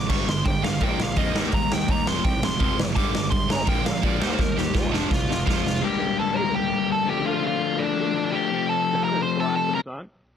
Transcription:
0.09 G1 G2 D3 G3 C#6, kick, open hi-hat, crash
0.28 G1 G2 D3 C6, snare
0.45 G1 G2 D3 G5, kick, open hi-hat
0.63 G1 G2 D3 F5, snare
0.80 A#1 A#2 D3 F3 A#3 G5, kick, open hi-hat
0.99 A#1 A#2 D3 F3 F5, snare
1.16 F2 A#2 D3 F3 A#3 D#5, kick, open hi-hat
1.34 D#2 D#3 G3 A#3 D#4, snare
1.52 D#2 D#3 G3 A#3 A#5, kick, open hi-hat
1.71 D#2 D#3 G3 A#3 G5, snare
1.88 D#2 D#3 G3 A#3 A#5, kick, open hi-hat
2.05 F1 F2 C3 F3 C6, snare
2.24 C2 F2 C3 G5, kick, open hi-hat
2.42 F1 F2 C3 C6, snare
2.60 F1 F2 C3 F3 C6, kick, open hi-hat
2.78 F#1 F2 C3, snare
2.96 G1 G2 D3 G3 D6, kick, open hi-hat
3.14 G1 G2 D3, snare
3.30 G1 G2 D3 C6, kick, open hi-hat
3.49 G1 G2 D3 A#5, snare
3.67 A#1 A#2 D3 F3 A#3 G5, kick, open hi-hat
3.83 A#1 A#2 D3 F3 F5, snare
4.03 A#1 A#2 D3 F3 A#3 D5, kick, open hi-hat
4.20 D#2 D#3 G3 D#4 C5, snare
4.24 A#3
4.39 D#2 D#3 G3 A#3 A#4, kick, snare
4.57 D#2 D#3 G3 A#3 G4, snare
4.74 D#2 D#3 G3 A#3 F4, kick, snare
4.92 F1 F2 C3 F3 D4, snare
5.11 C2 F2 C3 F4, kick, snare
5.27 F1 F2 C3, snare
5.46 F1 F2 C3 F3 F4 F5, kick, snare
5.65 F1 F2 C3, snare
5.82 G2 D3 G3 A#3 D4 G4 G5
6.19 A4 A5
6.36 A#4 A#5
6.55 G4 G5
6.92 A4 A5
7.07 D3 F3 A3 D4 G4 G5
7.26 F4 F5
7.46 F4 F5
7.79 D4 D5
8.32 D3 F3 A3 D4 G4 G5
8.51 F2 C3 F3 A3 C4
8.69 A4 A5
9.04 A#4 A#5
9.22 C5 C6
9.40 A4 A5
9.56 A4 A5
9.75 F2 C3 F3 A3 C4 A#4 A#5

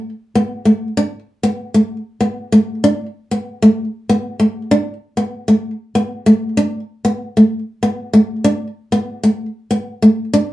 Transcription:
0.35 B3
0.65 A3
0.97 D4
1.43 B3
1.74 A3
2.21 B3
2.52 A3
2.84 D4
3.31 B3
3.62 A3
4.09 B3
4.40 A3
4.71 D4
5.17 B3
5.48 A3
5.95 B3
6.26 A3
6.57 D4
7.05 B3
7.37 A3
7.83 B3
8.13 A3
8.44 D4
8.92 B3
9.23 A3
9.71 B3
10.02 A3
10.34 D4

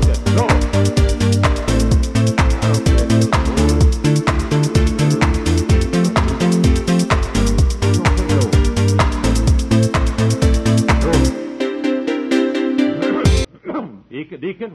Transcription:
Already playing: A#3 D4 G4 A#4 D5
0.02 kick, closed hi-hat, shaker
0.14 closed hi-hat, shaker
0.26 G2 A#3 D4 G4 A#4 D5, open hi-hat, shaker
0.38 closed hi-hat, shaker
0.50 G1 A#3 D4 G4 A#4 D5, kick, clap, closed hi-hat, shaker
0.61 closed hi-hat, shaker
0.73 G2 A#3 D4 G4 A#4 D5, open hi-hat, shaker
0.85 closed hi-hat, shaker
0.97 G1 A#3 D4 G4 A#4 D5, kick, closed hi-hat, shaker
1.09 closed hi-hat, shaker
1.20 G2 A#3 D4 G4 A#4 D5, open hi-hat, shaker
1.32 closed hi-hat, shaker
1.44 G#1 A#3 D4 G4 A#4 D5, kick, clap, closed hi-hat, shaker
1.56 closed hi-hat, shaker
1.68 A1 A3 C4 E4 A4 C5, open hi-hat, shaker
1.80 closed hi-hat, shaker
1.92 kick, closed hi-hat, shaker
2.03 closed hi-hat, shaker
2.15 A2 A3 C4 E4 A4 C5, open hi-hat, shaker
2.27 closed hi-hat, shaker
2.38 A1 A3 C4 E4 A4 C5, kick, clap, closed hi-hat, shaker
2.50 closed hi-hat, shaker
2.62 A2 A3 C4 E4 A4 C5, open hi-hat, shaker
2.74 closed hi-hat, shaker
2.86 A1 A3 C4 E4 A4 D5, kick, closed hi-hat, shaker
2.98 closed hi-hat, shaker
3.10 A2 A3 C4 E4 A4 C5, open hi-hat, shaker
3.22 closed hi-hat, shaker
3.33 C#2 A3 C4 E4 A4 C5, kick, clap, closed hi-hat, shaker
3.45 closed hi-hat, shaker
3.57 D2 A3 D4 E4 F4 A4, open hi-hat, shaker
3.69 closed hi-hat, shaker
3.81 kick, closed hi-hat, shaker
3.92 closed hi-hat, shaker
4.04 D3 A3 D4 E4 F4 A4, open hi-hat, shaker
4.16 closed hi-hat, shaker
4.28 D2 A3 D4 E4 F4 G4, kick, clap, closed hi-hat, shaker
4.39 closed hi-hat, shaker
4.51 D3 A3 D4 E4 F4 A4, open hi-hat, shaker
4.63 closed hi-hat, shaker
4.75 D2 A3 D4 E4 F4 A4, kick, closed hi-hat, shaker
4.87 closed hi-hat, shaker
4.99 D3 A3 D4 E4 F4 A4, open hi-hat, shaker
5.11 closed hi-hat, shaker
5.22 D#2 A3 D4 E4 F4 A4, kick, clap, closed hi-hat, shaker
5.34 closed hi-hat, shaker
5.46 E2 A3 D4 E4 F4 A4, open hi-hat, shaker
5.58 closed hi-hat, shaker
5.69 F2 A3 C4 F4 G4 A4, kick, closed hi-hat, shaker
5.81 closed hi-hat, shaker
5.93 F3 A3 C4 F4 G4 A4, open hi-hat, shaker
6.05 closed hi-hat, shaker
6.17 F2 A3 C4 F4 G4 A4, kick, clap, closed hi-hat, shaker
6.28 closed hi-hat, shaker
6.40 F3 A3 C4 F4 G4 A4, open hi-hat, shaker
6.52 closed hi-hat, shaker
6.64 F2 A3 C4 F4 G4 A4, kick, closed hi-hat, shaker
6.76 closed hi-hat, shaker
6.88 F3 A3 C4 F4 G4 C5, open hi-hat, shaker
6.99 closed hi-hat, shaker
7.11 F#1 A3 C4 F4 G4 A4, kick, clap, closed hi-hat, shaker
7.23 closed hi-hat, shaker
7.35 G1 G3 A#3 D4 G4 A#4, open hi-hat, shaker
7.47 closed hi-hat, shaker
7.58 kick, closed hi-hat, shaker
7.70 closed hi-hat, shaker
7.82 G2 G3 A#3 D4 G4 A#4, open hi-hat, shaker
7.94 closed hi-hat, shaker
8.05 G1 G3 A#3 D4 G4 A#4, kick, clap, closed hi-hat, shaker
8.17 closed hi-hat, shaker
8.29 G2 G3 A#3 D4 G4 A#4, open hi-hat, shaker
8.41 closed hi-hat, shaker
8.53 G1 G3 A#3 D4 G4 A#4, kick, closed hi-hat, shaker
8.65 closed hi-hat, shaker
8.77 G2 G3 A#3 D4 G4 A#4, open hi-hat, shaker
8.88 closed hi-hat, shaker
9.00 G#1 G3 A#3 D4 G4 A#4, kick, clap, closed hi-hat, shaker
9.12 closed hi-hat, shaker
9.24 A1 A3 C4 E4 A4 C5, open hi-hat, shaker
9.36 closed hi-hat, shaker
9.47 kick, closed hi-hat, shaker
9.59 closed hi-hat, shaker
9.71 A2 A3 C4 E4 A4 C5, open hi-hat, shaker
9.83 closed hi-hat, shaker
9.95 A1 A3 C4 E4 A4 C5, kick, clap, closed hi-hat, shaker
10.07 closed hi-hat, shaker
10.18 A2 A3 C4 E4 A4 C5, open hi-hat, shaker
10.30 closed hi-hat, shaker
10.42 A1 A3 C4 E4 A4 D5, kick, closed hi-hat, shaker
10.54 closed hi-hat, shaker
10.65 A2 A3 C4 E4 A4 D5, open hi-hat, shaker
10.78 closed hi-hat, shaker
10.89 B1 A3 C4 E4 A4 D5, kick, clap, closed hi-hat, shaker
11.01 closed hi-hat, shaker
11.13 C2 C4 D4 E4 G4 C5, open hi-hat, shaker
11.25 closed hi-hat, shaker
11.60 C4 D4 E4 G4 C5
11.84 C4 D4 E4 G4 C5
12.07 C4 D4 E4 G4 A#4
12.31 C4 D4 E4 G4 C5
12.54 C4 D4 E4 G4 C5
12.78 C4 D4 E4 G4 D5
13.02 C4 D4 E4 G4 C5
13.25 F2 C4 F4 G4 A4 C5, kick, closed hi-hat, crash, shaker
13.37 closed hi-hat, shaker

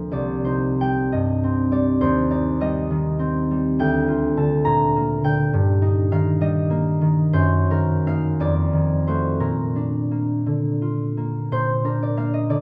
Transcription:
Already playing: D2 D3 F3 A#3 F4 A#4 D5 F5
0.11 C2 D5
0.45 D#4 C5
0.81 G3 G5
1.12 G2 D#5
1.44 C4
1.71 G3 D5
2.01 D#2 C5
2.30 D#4 D5
2.61 G3 D#5
2.90 D#3
3.19 C4
3.51 G3
3.79 D2 G5
4.08 F4
4.37 D3 A5
4.65 A#2 A#5
4.96 A#3
5.24 D3 G5
5.53 G2
5.82 D#4
6.12 D#3 F5
6.41 G3 D#5
6.70 A#3
7.01 D#3
7.33 F#2 C5
7.70 D#3 A#4
8.07 A#3 D#4 F5
8.40 F2 D5
8.73 D#3
9.07 A3 F#4 C5
9.40 A#2 A#4
9.76 D4
10.11 A#3
10.46 D3
10.82 F4
11.17 A#3
11.52 A#2 C5
11.84 D4 A#4
12.03 D5
12.17 A#3 F5
12.34 D#5
12.49 D3 D5

